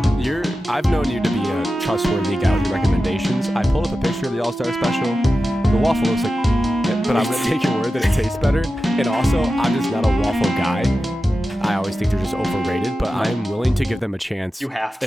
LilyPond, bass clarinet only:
\new Staff \with { instrumentName = "Bass clarinet" } { \time 7/4 \key aes \major \tempo 4 = 150 des'8 r4. \tuplet 3/2 { c'8 bes8 aes8 bes8 c'8 des'8 ees'4 f'8 f'8 ees'8 f'8 ees'8 des'8 c'8 } | \tuplet 3/2 { bes8 aes8 g8~ } g2 r4. e'8 c'8 bes8 g4 | aes8 bes4 c'8 bes4 aes8 bes8 c'4 c'8 r4. | r4 \tuplet 3/2 { bes4 c'8 des'8 bes8 des'8 bes8 des'8 bes8 c'8 des'8 bes8 } c'8 f8 \tuplet 3/2 { g8 e8. r16 } |
f8 g4 g8 aes8 c'2. r4. | }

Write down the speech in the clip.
you're I've known you to be a trustworthy guy with your recommendations. I pulled up a picture of the All Star special. The waffle looks like but I'm gonna take your word that it tastes better. And also, I'm just not a waffle guy. I always think they're just overrated, but No. I'm willing to give them a chance You have to.